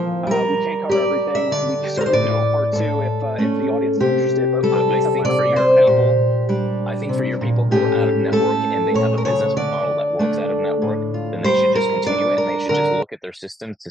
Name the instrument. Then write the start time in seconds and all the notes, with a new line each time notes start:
steel-string acoustic guitar
Already playing: F3 A#3 C4
0.27 G3
0.31 A#4
0.89 G4 D5
1.35 E5
1.51 D3 D5
1.84 G4
1.97 A#4 C5
2.06 C5
2.13 A2 D5
2.73 A2 A4
3.38 A3 C#4
4.00 C3 G4
4.63 G3 A4
5.25 C3 D5
5.56 C5
5.87 A#2 G4
6.49 G3 D4
7.09 C3
7.41 A#2
7.71 A2 A3 C#4 G4
8.32 A3 A4
8.94 A#2 C#5
9.18 A#4
9.25 C#3 C#5
9.56 D3 D5
10.19 A3 D4
10.82 A2
11.14 F4
11.44 G3 C5
11.75 A#4
12.07 D4 D5
12.38 A#4
12.69 D3 A#4